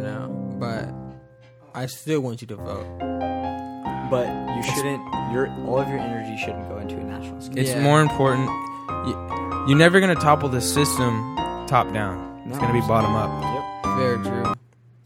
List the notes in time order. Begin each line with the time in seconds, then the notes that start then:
Already playing: C3 D#4 G4 C5
0.28 G2
0.76 C2
2.58 F2
3.00 C4 G#4 C5 F5
3.21 D#5 G5
3.44 F5 G#5
3.85 C2 G5 A#5
4.26 C4 G#4 F5 G#5
4.48 G5 A#5
4.69 G#5 C6
5.07 C6
5.13 C2 G5 A#5
5.56 C4 G4
5.77 F5 G#5
5.99 E5 G5
6.42 F2 C5 F5
6.84 C4 G#4
7.67 A#2
8.06 C#4 A#4 F5 A#5
8.27 G#5 C6
8.47 A#5 C#6
8.89 F2 C6 D#6
9.30 C#4 A#4 A#5 C#6
9.52 C6 D#6
9.73 C#6 F6
10.16 F2 C6 D#6
10.57 C4 A4
10.76 A#5 C#6
10.97 A5 C6
11.37 A#1 F5 A#5
11.78 C#4 A#4
12.60 D2 G5 B5
13.00 D4 G4 G#5 C6
13.42 G5 B5
13.84 G2 B5 D6
14.25 D4 G4
14.45 C6 D#6